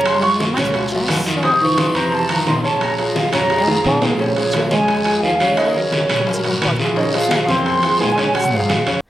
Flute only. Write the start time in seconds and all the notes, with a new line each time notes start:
0.06 C6
0.23 C#6
1.44 D#6
1.62 C#6
1.79 C6
1.95 A#5
2.14 A5
2.31 A#5
2.48 C6
2.64 A5
2.82 A#5
2.99 C#5
3.16 F5
3.33 A#5
4.20 C5
4.36 C#5
4.71 G#5
5.22 F5
5.57 D#5
5.75 C#5
6.96 D#5
7.13 F5
7.49 C6
8.01 G#5
8.35 F#5
8.53 F5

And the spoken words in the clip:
Non mi è mai successo e mm, è un po' un indice vedere come si comportano le persone quando mi incontrano per strada. Mhm.